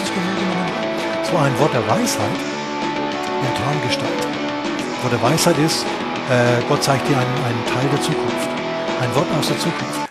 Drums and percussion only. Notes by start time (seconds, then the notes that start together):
0.06 kick, crash
0.37 snare, crash
0.52 kick
0.68 kick, crash
0.83 kick
0.98 snare, crash
1.13 kick
1.28 kick, crash
1.59 snare, crash
1.74 kick
1.89 kick, crash
2.05 kick
2.20 snare, crash
2.35 kick, crash
2.51 crash
2.81 snare, crash
2.96 kick
3.12 kick, crash
3.27 kick
3.43 snare, crash
3.58 kick
3.73 kick, crash
4.04 snare, crash
4.19 kick
4.33 kick, crash
4.48 kick
4.64 snare, crash
4.79 kick, crash
4.95 crash
5.25 snare, crash
5.40 kick
5.55 kick, crash
5.70 kick
5.86 snare, crash
6.00 kick
6.15 kick, crash
6.46 snare, crash
6.61 kick
6.76 kick, crash
6.91 kick
7.06 snare, crash
7.22 kick
7.36 kick, crash
7.66 snare, crash
7.82 kick
7.96 kick, crash
8.12 kick
8.28 snare, crash
8.43 kick
8.57 kick, crash
8.88 snare, crash
9.03 kick
9.17 kick, crash
9.33 kick
9.47 snare, crash
9.64 snare
9.79 kick, crash
9.95 crash